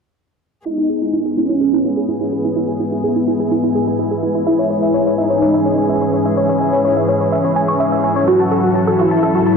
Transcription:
0.66 G#2 E3 G#3 B3 D#4 E4 G#4 B4, closed hi-hat
0.78 E4
0.90 G#4, closed hi-hat
0.94 E5
1.02 E4, closed hi-hat
1.13 E4, closed hi-hat
1.26 G#4
1.37 C#4 E4, closed hi-hat
1.44 G#5
1.49 E4, closed hi-hat
1.61 G#4, closed hi-hat
1.73 E4
1.85 E4, closed hi-hat
1.97 G#4, closed hi-hat
2.09 E4, closed hi-hat
2.21 E4
2.32 G#4, closed hi-hat
2.45 E4, closed hi-hat
2.56 E4
2.68 G#4, closed hi-hat
2.80 E4, closed hi-hat
2.92 E4, closed hi-hat
3.04 G#4, closed hi-hat
3.16 E4
3.28 E4, closed hi-hat
3.40 G#4, closed hi-hat
3.51 E4, closed hi-hat
3.64 E4
3.75 G#4, closed hi-hat
3.87 E4, closed hi-hat
3.99 E4, closed hi-hat
4.11 G#4, closed hi-hat
4.23 E4, closed hi-hat
4.35 E4, closed hi-hat
4.47 C#4 E4 G#4 E5, closed hi-hat
4.59 C#5, closed hi-hat
4.70 C#5, closed hi-hat
4.83 E5, closed hi-hat
4.94 C#5, closed hi-hat
5.06 C#5
5.18 D#4 E5, closed hi-hat
5.30 C#5, closed hi-hat
5.42 C#5, closed hi-hat
5.54 E5
5.66 C#5, closed hi-hat
5.78 C#5, closed hi-hat
5.89 E5, closed hi-hat
6.02 C#5, closed hi-hat
6.13 C#5, closed hi-hat
6.25 E5, closed hi-hat
6.37 C#5, closed hi-hat
6.49 C#5, closed hi-hat
6.61 E5, closed hi-hat
6.73 C#5, closed hi-hat
6.85 C#5, closed hi-hat
6.97 E5
7.09 C#5, closed hi-hat
7.21 C#5, closed hi-hat
7.32 E5, closed hi-hat
7.45 C#5
7.56 G#5, closed hi-hat
7.68 C#6, closed hi-hat
7.80 E5, closed hi-hat
7.92 E5, closed hi-hat
8.04 G#5, closed hi-hat
8.16 C#5, closed hi-hat
8.28 F#3 F#4 A4, closed hi-hat
8.40 A5, closed hi-hat
8.51 A4, closed hi-hat
8.64 F#4, closed hi-hat
8.75 A5, closed hi-hat
8.87 A4
8.99 E4 F#4, closed hi-hat
9.11 A5, closed hi-hat
9.23 A4, closed hi-hat
9.35 F#4
9.47 A5, closed hi-hat

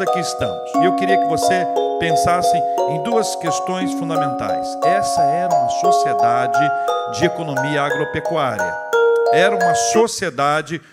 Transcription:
0.07 B4 D#5 F#5 D#6
0.41 B4 D#5
0.74 C#4 F5 C#6
1.09 B4 F5
1.42 B4 D#5 F5 B5
1.76 G#4 B4 G#5
2.10 B4 F5
2.44 B4 F5
2.78 F#4 C#5 A#5
3.12 C#5 F#5
3.46 C#5 F#5 C#6
3.81 C#4
4.15 C#5 F#5 D#6
4.49 C#5 F#5
4.82 C#5 F5 C#6
5.17 F5 G#5
5.51 D#5 F5 G#5 B5
5.84 G#4 F5 C#6
6.19 F5 G#5
6.54 F5 G#5 F6
6.88 B4 G#5 D#6
7.22 D#5 G#5
7.56 D#5 G#5 A#5 F#6
7.90 B4 B5 G#6
8.25 D#5 G#5
8.59 D#5 G#5 A#5 F#6
8.93 A#4 A#5 F6
9.26 D5 F5
9.60 D5 F5 B5 G#6
9.94 F4 D6 A#6

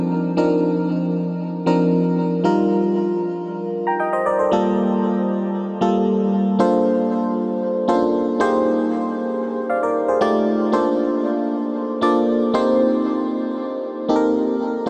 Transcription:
Already playing: F3 C4 D4 D#4 A#4
0.37 F3 C4 D4 D#4 A#4
1.66 F3 C4 D4 D#4 A#4
2.44 G3 D#4 F4 A#4
3.87 G5 A#5
4.00 D#5 G5
4.13 C5 D#5
4.26 A#4 D5
4.39 A4 C5
4.51 G3 A#3 F4 A4
5.81 G3 A#3 F4 A4
6.59 A#3 D4 F4 A4 C5
7.88 A#3 C#4 F4 A4 C5
7.94 D4
8.40 A#3 D#4 G4 G#4 C5
9.70 D5 F5
9.83 A#4 D5
10.08 G#4 C5
10.21 A3 D#4 F4 G4 D5
10.72 A#3 D4 F4 A4 C5
12.01 A#3 D4 F4 A4 D5
12.54 A#3 C4 D#4 G4 C5
14.08 A#3 C4 D#4 G4 A4
14.16 A#4
14.86 A#3 D4 F4

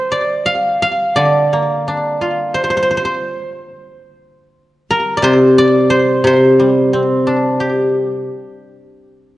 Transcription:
Already playing: A#4 C5
0.12 D5
0.46 F5
0.82 F5
1.16 D3 D5
1.53 A#3
1.88 D4
2.21 F4
2.54 C5
2.64 C5
2.70 C5
2.77 C5
2.82 C5
2.91 C5
2.97 C5
3.05 C5
4.91 A#4
5.17 D5
5.22 C3 C5
5.58 D5
5.90 C5
6.24 C3 C5
6.59 G3
6.93 C4
7.27 D4
7.60 G4

